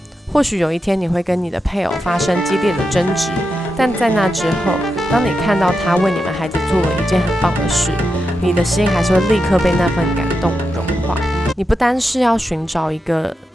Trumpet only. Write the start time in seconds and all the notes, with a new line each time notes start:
1.90 E4
2.06 F4
2.35 A4
2.78 G4
2.93 G4
4.24 E4
4.39 F4
4.83 G4
4.97 A4
5.25 A#4
5.69 D5
5.98 C#5
6.55 A4
6.84 C5
6.99 D5
7.28 A4
7.57 G4
7.71 F4
7.86 G4
8.87 D5
9.16 C5
9.30 A#4
9.58 A#4
10.02 A4
10.16 A4
11.20 A4
11.48 C5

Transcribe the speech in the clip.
或许有一天你会跟你的配偶发生激烈的争执，但在那之后，当你看到他为你们孩子做了一件很棒的事，你的心还是会立刻被那份感动融化。你不单是要寻找一个。